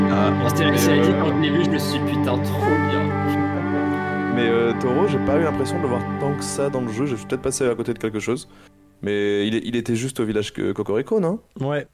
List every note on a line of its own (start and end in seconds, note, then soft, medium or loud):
0.00 10.11 G2 medium
0.00 10.11 D3 medium
0.00 10.12 G3 medium
0.00 10.12 D4 medium
0.00 2.11 G4 medium
2.60 3.07 A4 medium
3.07 3.12 A4 medium
3.11 3.56 G4 medium
3.54 3.66 F4 medium
3.66 4.47 F#4 medium
4.46 9.16 G4 medium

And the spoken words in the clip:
Ah, Mais, cela dit, euh, quand je l'ai vu, je me suis dit, putain, trop bien. mais euh, Toro j'ai pas eu l'impression de le voir tant que ça dans le jeu j'ai peut-être passé à côté de quelque chose mais il, est- il était juste au village Cocorico non? Ouais.